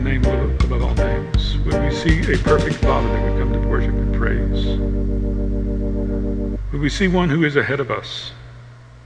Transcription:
Already playing: G1
0.05 G2 D3
0.22 C2 G3 A#3 D4 G4 A#4 D5, kick, closed hi-hat
0.42 G2 D3
0.60 A#1, kick, cross-stick
0.79 G2 D3, cross-stick
0.97 G1 G3 A#3 D4 G4 A#4 D5, kick, closed hi-hat
1.17 G2 D3
1.34 G1, kick
1.53 G2 D3
1.71 A#1 G3 A#3 D4 G4 A#4 D5, kick, closed hi-hat
1.90 G2 D3 A#3 D4 G4 A#4
2.09 G1, kick, snare
2.21 snare
2.28 G2 D3
2.34 snare
2.46 F1 G3 A#3 D4 G4 A#4 D5, snare
2.59 snare
2.64 G2 D3 A#4 D5
2.70 snare
2.82 G1 G3 A#3 D4 G4 A#4 D5, kick, crash
2.87 A#4

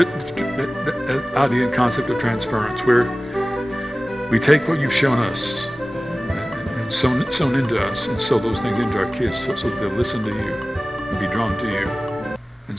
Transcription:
Already playing: D5
0.00 D2 A2 D3 A3 D4 F#4
0.35 G3 B3 D4 G4 E5
0.58 B3 D4 G4 D5
0.72 G3 B3 D4 G4 D5
0.95 B3 D4 G4 C5
1.10 G3 B3 D4 G4 D5
1.32 B3 D4 G4 B4
1.47 G3 B3 D4 G4 B4
1.71 C5
1.83 F#3 A3 D4 E4 D5
2.06 A3 D4 E4 B4
2.21 F#3 A3 D4 E4 A4
2.38 B4
2.44 A3 D4 E4 A4
2.58 F#3 A3 D4 E4 F#4
2.81 A3 D4 E4
2.96 F#3 A3 D4 E4
3.33 G3 B3 D4 G4
3.55 B3 D4 G4 B4
3.69 G3 B3 D4 G4 D5
3.92 B3 D4 G4 C5
4.06 G3 B3 D4 G4 B4
4.29 B3 D4 G4 D5
4.43 G3 B3 D4 G4 E5
4.68 D5
4.81 C3 E3 G3 D4 E4 C5
5.03 G3 D4 E4 E5
5.18 C3 E3 G3 D4 E4 D5
5.41 G3 D4 E4 C5
5.54 E3 G3 D4 E4 D5
5.78 G3 D4 E4 C5
5.92 C3 E3 G3 D4 E4 C5
6.16 D5
6.29 A2 E3 A3 C4 E4 E5, bodhran
6.52 A3 C4 E4 D5, bodhran
6.66 A2 E3 A3 C4 E4 D5, bodhran
6.90 A3 C4 E4 C5
7.03 E3 A3 C4 E4 D5, bodhran
7.26 A3 C4 E4 B4, bodhran
7.35 bodhran
7.40 A2 E3 A3 C4 E4 B4, bodhran
7.65 C5, bodhran
7.77 B2 G3 A3 B3 D4 D5, bodhran
8.00 A3 B3 D4 B4, bodhran
8.14 B2 G3 A3 B3 D4 A4, bodhran
8.37 A3 B3 D4 A4
8.51 G3 A3 B3 D4 G4, bodhran
8.74 A3 B3 D4, bodhran
8.83 B2, bodhran
8.87 G3 A3 B3 D4, bodhran
9.12 bodhran
9.24 C3 E3 G3 C4 G4 E5, bodhran
9.48 G3 C4 G4 D5, bodhran
9.62 C3 E3 G3 C4 G4 D5, bodhran
9.85 G3 C4 G4 C5
9.99 E3 G3 C4 G4 D5, bodhran
10.22 G3 C4 G4 C5, bodhran
10.31 B4, bodhran
10.37 C3 E3 G3 C4 G4 C5, bodhran
10.62 bodhran
10.73 D2 A2 D3 A3 D4 F#4 D5, bodhran
10.97 D3 A3 D4 F#4, bodhran
11.11 D2 A2 D3 A3 D4 F#4, bodhran
11.34 D3 A3 D4 F#4, bodhran
11.48 D3 A3 D4 F#4, bodhran
11.71 D3 A3 D4 F#4 B4, bodhran
11.85 D2 A2 D3 A3 D4 F#4 A4, bodhran
12.08 A4, bodhran
12.22 D2 A2 D3 E3 A3 D4 F#4 C5

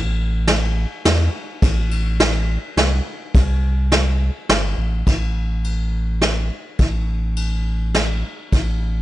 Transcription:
Already playing: A1
0.47 snare, ride
1.05 E2, snare, ride
1.62 A1, kick, ride
1.91 ride
2.20 snare, ride
2.77 C2, snare, ride
3.35 C2, kick, ride
3.92 snare, ride
4.49 G1, snare, ride
4.77 A1
5.07 A1, kick, ride
5.64 ride
6.22 snare, ride
6.79 A1, kick, ride
7.36 ride
7.94 snare, ride
8.52 A1, kick, ride

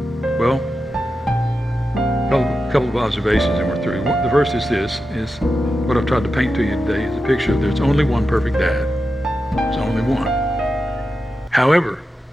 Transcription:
Already playing: D#2 C3 G3 A#3 F4
0.23 C5
0.94 E2 A5
1.27 A#1 G5
1.94 G3 A#3 C4 F5
2.31 D#5
3.33 D2 E3 F3 A3 C4 D5
4.06 F5
5.41 C#2 D#3 F3 A#3 B3
6.46 C#4
6.70 D#4
6.98 F4
7.23 G4
7.47 C2 D#3 G3 A#3
8.54 C5
9.25 A5
9.52 G1 A#3 C4 D#4
9.58 G5
10.26 F5
10.59 D#5

